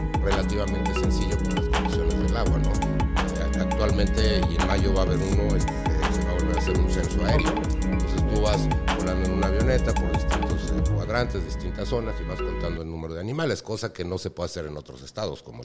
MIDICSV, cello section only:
0, 0, Header, 1, 2, 480
1, 0, Start_track
1, 0, Key_signature, 5, "minor"
1, 0, Tempo, 357143
1, 1388, Time_signature, 4, 2, 24, 8
1, 17167, End_track
2, 0, Start_track
2, 0, Title_t, "Cello section"
2, 0, Program_c, 0, 48
2, 0, Note_on_c, 0, 56, 78
2, 0, Note_on_c, 0, 63, 71
2, 0, Note_on_c, 0, 68, 70
2, 0, Note_on_c, 0, 71, 86
2, 3299, Note_off_c, 0, 71, 0
2, 3304, Note_on_c, 0, 73, 85
2, 7136, Note_off_c, 0, 73, 0
2, 7148, Note_on_c, 0, 71, 88
2, 10978, Note_off_c, 0, 71, 0
2, 10991, Note_on_c, 0, 73, 84
2, 14775, Note_off_c, 0, 63, 0
2, 14776, Note_off_c, 0, 56, 0
2, 14776, Note_off_c, 0, 68, 0
2, 14819, Note_off_c, 0, 73, 0
2, 14829, Note_on_c, 0, 56, 73
2, 14830, Note_on_c, 0, 63, 65
2, 14830, Note_on_c, 0, 71, 76
2, 14831, Note_on_c, 0, 68, 65
2, 17167, Note_off_c, 0, 56, 0
2, 17167, Note_off_c, 0, 63, 0
2, 17167, Note_off_c, 0, 68, 0
2, 17167, Note_off_c, 0, 71, 0
2, 17167, End_track
0, 0, End_of_file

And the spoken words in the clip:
relativamente sencillo por las condiciones del agua, ¿no? Actualmente y en mayo va a haber uno, este, se, se va a volver a hacer un censo aéreo. Entonces tú vas volando en una avioneta por distintos eh, cuadrantes, distintas zonas y vas contando el número de animales, cosa que no se puede hacer en otros estados como